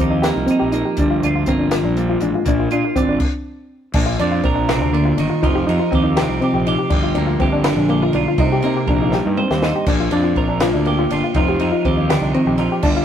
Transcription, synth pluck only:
0.00 C4
0.10 D#4
0.22 G4
0.35 D#4
0.46 C4
0.59 G4
0.72 D#4
0.85 G4
0.99 D4
1.10 F4
1.24 D4
1.36 F4
1.48 C4
1.59 D4
1.71 F4
1.85 D4
1.98 A#3
2.10 F4
2.22 D4
2.35 F4
2.48 D4
2.60 F4
2.73 D4
2.84 F4
2.96 C4
3.09 D4
3.95 D4
4.06 F4
4.20 D4
4.32 F4
4.44 C4
4.55 D4
4.69 F4
4.82 D4
4.93 A#3
5.05 F4
5.17 D4
5.30 F4
5.43 D#4
5.55 G4
5.67 D#4
5.79 F4
5.92 C4
6.03 D#4
6.16 G4
6.29 D#4
6.41 C4
6.54 G4
6.67 D#4
6.78 G4
6.90 D4
7.03 F4
7.15 D4
7.27 F4
7.40 C4
7.53 D4
7.66 F4
7.77 D4
7.89 A#3
8.03 F4
8.15 D4
8.28 F4
8.40 D#4
8.52 G4
8.65 D#4
8.76 G4
8.90 D4
9.02 D#4
9.14 G4
9.27 D#4
9.38 C4
9.51 G4
9.62 D#4
9.76 G4
9.87 D4
10.00 F4
10.12 D4
10.24 F4
10.37 C4
10.49 D4
10.62 F4
10.74 D4
10.86 A#3
10.99 F4
11.11 D4
11.24 F4
11.36 D#4
11.48 G4
11.61 D#4
11.72 F4
11.85 C4
11.97 D#4
12.10 G4
12.22 D#4
12.35 C4
12.47 G4
12.59 D#4
12.72 G4
12.83 D4
12.97 F4

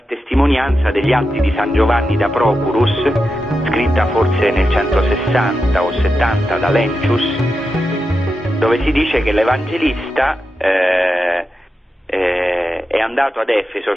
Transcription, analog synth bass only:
0.33 C#2
0.68 C#2
1.04 C#3
1.39 C#2
1.74 C#2
2.10 G#2
2.45 C#3
2.80 G#2
3.15 A#2
3.51 D#3
3.86 D#2
4.21 F#2
4.56 B1
4.92 B1
5.27 B2
5.62 B1
5.98 C#2
6.33 G#2
6.68 C#3
7.04 G#2
7.39 B2
7.74 E3
8.10 F#2
8.45 G#2
8.80 G#1
9.15 G#1
9.51 G#2
9.86 G#1
10.21 G#1
10.56 D#2
10.92 G#2
11.27 D#2

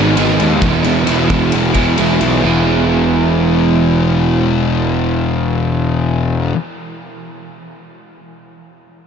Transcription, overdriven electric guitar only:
Already playing: G#3 B3 D#4
0.15 D#3 G#3 B3 D#4
0.61 E3 G#3 B3 E4
0.83 G#3 B3 E4
1.05 E3 G#3 B3 E4
1.27 B3 E4
1.31 G#3
1.74 G#3 B3 E4
1.97 E3 G#3 B3 E4
2.42 E3 B3 E4
2.47 G#4

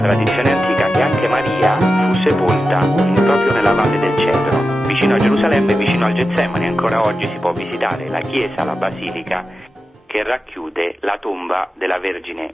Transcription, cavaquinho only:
Already playing: C#5 F5 B5
0.10 A4 C#5 F5 B5
0.28 C#5 F5
0.45 F#4 A#4 D#5 F#5
0.63 A#4 D#5 F#5
0.79 muted cavaquinho stroke
0.94 A#4 D#5 F#5
1.31 A#4 D#5 F#5
1.46 F#4 A#4 D#5 F#5
1.62 A#4 D#5 F#5
1.81 F#4 A#4 D#5 F#5
1.98 A#4 D#5 F#5
2.14 muted cavaquinho stroke
2.48 F#4 A#4 D#5 F#5
2.66 A#4 D#5 F#5
2.81 F#4 A#4 D#5 F#5
2.98 A#4 D#5 F#5
3.16 G4 A#4 D5 F5
3.33 A#4 D5 F5
3.50 muted cavaquinho stroke
3.65 A#4 D5 F5
4.01 A#4 D5 F5
4.17 G4 A#4 D5 F5
4.33 A#4 D5 F5
4.51 E4 A#4 C5 E5
4.69 A#4 C5 E5
4.84 muted cavaquinho stroke
5.18 E4 A#4 C5 E5
5.36 A#4 C5 E5
5.52 E4 A#4 C5 E5
5.68 A#4 C5 E5
5.86 F4 G#4 C5 D#5
6.04 G#4 C5 D#5
6.20 muted cavaquinho stroke
6.35 G#4 C5 D#5
6.72 G#4 C5 D#5
6.88 F4 G#4 C5 D#5
7.03 G#4 C5 D#5
7.22 F4 G#4 C5 D#5
7.40 muted cavaquinho stroke
7.55 F4 G#4 C5 D#5
7.71 G#4 C5 D#5
8.07 G#4 C5 D#5
8.23 F4 G#4 C5 D#5
8.39 G#4 C5 D#5
8.57 D#4 A#4 C5 F#5
8.75 A#4 C5 F#5
8.91 muted cavaquinho stroke
9.07 A#4 C5 F#5
9.43 A#4 C5 F#5
9.59 D#4 A#4 C5 F#5
9.75 A#4 C5 F#5
9.94 F4 A4 C5 D#5
10.11 muted cavaquinho stroke
10.27 F4 A4 C5 D#5
10.43 A4 C5 D#5
10.79 A4 C5 D#5
10.94 F4 A4 C5 D#5
11.11 A4 C5 D#5

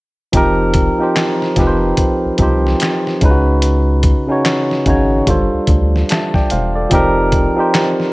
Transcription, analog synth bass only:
0.35 F1
1.58 F1
2.25 C2
2.40 C2
3.23 C#2
4.87 G#1
5.28 G1
5.54 D2
5.69 D2
6.53 E1
6.93 F1

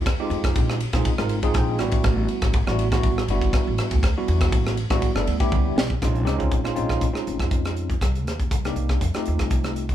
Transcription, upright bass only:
Already playing: D#2
0.30 F2
0.56 A#1
0.93 A#1
1.18 G#1
1.55 A#1
1.78 A1
2.05 A1
2.42 A1
2.67 A1
3.04 A1
3.28 G1
3.53 muted upright bass stroke
3.67 A1
3.91 D2
4.28 E2
4.53 A1
4.90 A1
5.15 G1
5.27 D2
5.52 C#2
5.76 B1
6.02 A#1
6.26 C#2
6.51 A#1
6.77 A#1
7.15 muted upright bass stroke
7.27 G#1
7.39 F2
8.01 C2
8.26 D#2
8.51 C2
8.76 C2
9.02 F2
9.16 muted upright bass stroke
9.28 D#2
9.40 C2

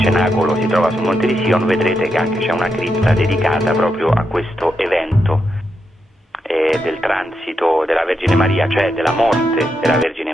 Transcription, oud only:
0.04 A3
0.12 A3
0.18 A3
0.27 A3
0.32 A3
0.41 A3
0.49 A3
0.55 A3
0.62 A3
0.69 A3
0.75 A3
0.84 A3
0.90 A3
0.98 A3
1.05 A3
1.12 A3
1.22 A3
1.29 A3
1.37 A3
1.45 A3
1.52 A3
1.60 A3
1.69 A3
1.73 A3
1.81 A3
1.87 A3
1.96 A3
2.05 A3
2.11 A3
2.19 A3
2.26 A3
2.35 A3
2.42 A3
2.52 A3
2.58 A3
2.65 A3
2.71 A3
2.79 A3
2.87 A3
2.95 A3
3.03 A3
3.08 A3
3.17 A3
3.24 A3
3.31 A3
3.38 A3
3.44 A3
3.53 A3
3.60 A3
3.67 A3
3.75 A3
6.73 E4
8.28 E4
9.07 D4
9.33 E4
9.61 D4
9.85 D4
9.94 D4

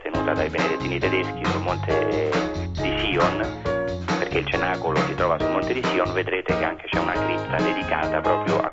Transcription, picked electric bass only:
0.15 G#1
0.36 D#2
0.69 muted picked electric bass stroke
0.80 C2
1.02 G#1
1.34 A#1
1.46 F#1
1.68 G1
1.90 G#1
2.12 G#2
2.44 muted picked electric bass stroke
2.56 F2
2.77 C#2
3.11 C#2
3.22 G#1
3.43 A1
3.65 A#1
3.87 F2
4.20 muted picked electric bass stroke
4.31 C#2
4.52 A#1
4.86 C2
4.97 C#2
5.18 D2
5.40 D#2
5.62 A#1
5.95 muted picked electric bass stroke
6.05 G#1
6.49 D#2
6.93 D#2
7.15 G#1
7.47 C2
7.70 muted picked electric bass stroke
7.81 D#2
8.03 D#2
8.25 G#2
8.47 G#1

